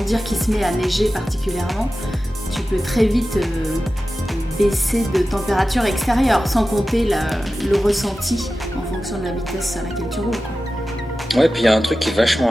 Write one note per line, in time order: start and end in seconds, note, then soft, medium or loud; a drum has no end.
0.00 1.26 C#3 medium
0.00 1.23 A#3 medium
0.00 1.26 C4 medium
0.00 4.69 F4 medium
0.00 8.14 C5 medium
0.09 0.16 A#1 medium
0.09 closed hi-hat medium
0.19 open hi-hat loud
0.30 0.37 A#1 medium
0.30 closed hi-hat medium
0.41 kick loud
0.41 closed hi-hat medium
0.52 0.59 A#1 medium
0.52 clap soft
0.52 closed hi-hat medium
0.62 open hi-hat loud
0.73 0.80 A#1 medium
0.73 closed hi-hat medium
0.84 kick loud
0.84 clap loud
0.84 closed hi-hat medium
0.95 1.02 A#2 medium
0.95 closed hi-hat medium
1.06 1.13 G#1 medium
1.06 open hi-hat loud
1.16 1.24 A#1 medium
1.16 closed hi-hat medium
1.27 8.14 D#3 medium
1.27 4.69 G#3 medium
1.27 8.14 C4 medium
1.27 kick loud
1.27 closed hi-hat medium
1.38 1.45 F1 medium
1.38 closed hi-hat medium
1.49 open hi-hat loud
1.60 1.67 F1 medium
1.60 closed hi-hat medium
1.70 kick loud
1.70 clap loud
1.70 closed hi-hat medium
1.81 1.88 F1 medium
1.81 closed hi-hat medium
1.92 open hi-hat loud
2.03 2.10 F1 medium
2.03 closed hi-hat medium
2.14 kick loud
2.14 closed hi-hat medium
2.24 2.32 F1 medium
2.24 closed hi-hat medium
2.35 open hi-hat loud
2.46 2.53 F1 medium
2.46 closed hi-hat medium
2.57 kick loud
2.57 clap loud
2.57 closed hi-hat medium
2.68 2.75 F1 medium
2.68 closed hi-hat medium
2.78 2.86 F1 medium
2.78 open hi-hat loud
2.89 2.96 F1 medium
2.89 closed hi-hat medium
3.00 kick loud
3.00 closed hi-hat medium
3.11 3.18 F1 medium
3.11 closed hi-hat medium
3.22 open hi-hat medium
3.32 3.39 F1 medium
3.32 closed hi-hat medium
3.43 kick loud
3.43 clap loud
3.43 closed hi-hat medium
3.54 3.61 F1 medium
3.54 closed hi-hat medium
3.65 open hi-hat loud
3.75 3.83 F1 medium
3.75 closed hi-hat medium
3.86 kick loud
3.86 closed hi-hat medium
3.97 4.04 F1 medium
3.97 clap soft
3.97 closed hi-hat medium
4.08 open hi-hat loud
4.19 4.26 F1 medium
4.19 closed hi-hat medium
4.29 kick loud
4.29 clap loud
4.29 closed hi-hat medium
4.40 4.47 F1 medium
4.40 closed hi-hat medium
4.51 4.58 F1 medium
4.51 open hi-hat medium
4.62 4.69 F1 medium
4.62 closed hi-hat medium
4.73 8.14 G3 medium
4.73 8.14 G4 medium
4.73 kick loud
4.73 closed hi-hat medium
4.83 4.91 C2 medium
4.83 closed hi-hat medium
4.94 open hi-hat loud
5.05 5.12 C2 medium
5.05 closed hi-hat medium
5.16 kick loud
5.16 clap loud
5.16 closed hi-hat medium
5.26 5.34 C2 medium
5.26 closed hi-hat medium
5.37 open hi-hat loud
5.48 5.55 C2 medium
5.48 closed hi-hat medium
5.59 kick loud
5.59 closed hi-hat medium
5.70 5.77 C2 medium
5.70 closed hi-hat medium
5.80 open hi-hat loud
5.91 5.98 C2 medium
5.91 closed hi-hat medium
6.02 kick loud
6.02 clap loud
6.02 closed hi-hat medium
6.13 6.20 C2 medium
6.13 closed hi-hat medium
6.24 6.31 C2 medium
6.24 open hi-hat medium
6.34 6.42 C2 medium
6.34 closed hi-hat medium
6.45 kick loud
6.45 closed hi-hat medium
6.56 6.63 C2 medium
6.56 closed hi-hat medium
6.67 open hi-hat loud
6.78 6.85 C2 medium
6.78 closed hi-hat medium
6.88 kick loud
6.88 clap loud
6.88 closed hi-hat medium
6.99 7.06 C2 medium
6.99 closed hi-hat medium
7.10 open hi-hat loud
7.21 7.28 C2 medium
7.21 closed hi-hat medium
7.32 kick loud
7.32 snare medium
7.32 closed hi-hat medium
7.42 7.50 C2 medium
7.42 snare medium
7.42 closed hi-hat medium
7.53 open hi-hat loud
7.60 7.71 C2 medium
7.60 snare medium
7.60 closed hi-hat medium
7.75 kick loud
7.75 snare medium
7.75 clap loud
7.75 closed hi-hat medium
7.85 7.93 C2 medium
7.85 snare medium
7.85 closed hi-hat medium
7.96 8.04 C2 medium
7.96 open hi-hat medium
8.03 8.14 C2 medium
8.03 snare loud
8.03 closed hi-hat medium
8.18 9.88 F1 medium
8.18 9.89 D#3 medium
8.18 11.60 F3 medium
8.18 9.89 G#3 medium
8.18 11.60 C4 medium
8.18 12.46 F4 medium
8.18 8.25 D#5 medium
8.18 8.25 D#6 loud
8.18 sub drop medium
8.29 8.36 F4 medium
8.29 8.36 F5 medium
8.40 8.47 C5 medium
8.40 8.47 C6 medium
8.50 8.57 F4 medium
8.50 8.57 F5 medium
8.61 8.68 F4 medium
8.61 8.68 F5 medium
8.61 clap loud
8.72 8.79 F5 medium
8.72 8.79 F6 medium
8.83 8.90 F4 medium
8.83 8.90 F5 medium
8.93 9.01 G#5 medium
8.93 9.00 G#6 medium
9.04 9.11 F4 medium
9.04 9.11 F5 medium
9.15 9.22 F4 medium
9.15 9.22 F5 medium
9.26 9.33 G#5 medium
9.26 9.33 G#6 medium
9.37 9.44 F4 medium
9.37 9.44 F5 medium
9.47 9.54 F4 medium
9.47 9.54 F5 medium
9.47 clap loud
9.58 9.65 F5 medium
9.58 9.65 F6 medium
9.69 9.76 F4 medium
9.69 9.76 F5 medium
9.80 9.87 F4 medium
9.80 9.87 F5 medium
9.91 11.61 A#1 medium
9.91 11.62 C#3 medium
9.91 12.46 A#3 medium
9.91 9.98 F5 loud
9.91 9.98 F6 medium
10.01 10.08 A#4 medium
10.01 10.08 A#5 medium
10.12 10.19 D#5 loud
10.12 10.19 D#6 medium
10.23 10.30 A#4 medium
10.23 10.30 A#5 medium
10.34 10.41 A#4 medium
10.34 10.41 A#5 medium
10.34 clap loud
10.44 10.52 G5 medium
10.44 10.52 G6 medium
10.55 10.62 A#4 medium
10.55 10.62 A#5 medium
10.66 10.73 A#5 medium
10.66 10.73 A#6 medium
10.77 10.84 A#4 medium
10.77 10.84 A#5 medium
10.88 10.95 A#4 medium
10.88 10.95 A#5 medium
10.88 clap soft
10.98 11.06 A#5 medium
10.98 11.06 A#6 medium
11.09 11.16 A#4 medium
11.09 11.16 A#5 medium
11.20 11.27 A#4 medium
11.20 11.27 A#5 medium
11.20 clap loud
11.31 11.38 G5 medium
11.31 11.38 G6 medium
11.42 11.49 A#4 medium
11.42 11.49 A#5 medium
11.52 11.59 A#4 medium
11.52 11.59 A#5 medium
11.63 12.46 D#2 medium
11.63 12.46 D#3 medium
11.63 12.46 F3 medium
11.63 12.46 G3 medium
11.63 11.70 D#5 loud
11.63 11.70 D#6 loud
11.74 11.81 D#4 medium
11.74 11.81 D#5 medium
11.85 11.92 C#5 loud
11.85 11.92 C#6 medium
11.96 12.03 D#4 medium
11.96 12.03 D#5 medium
12.06 12.13 D#4 medium
12.06 12.13 D#5 medium
12.06 clap loud
12.17 12.24 F5 medium
12.17 12.24 F6 medium
12.28 12.35 D#4 medium
12.28 12.35 D#5 medium
12.39 12.46 G5 medium
12.39 12.46 G6 medium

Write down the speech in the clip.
dire qu'il se met à neiger particulièrement, tu peux très vite euh, euh, baisser de température extérieure, sans compter le ressenti en fonction de la vitesse à laquelle tu roules. Quoi. Ouais, puis il y a un truc qui est vachement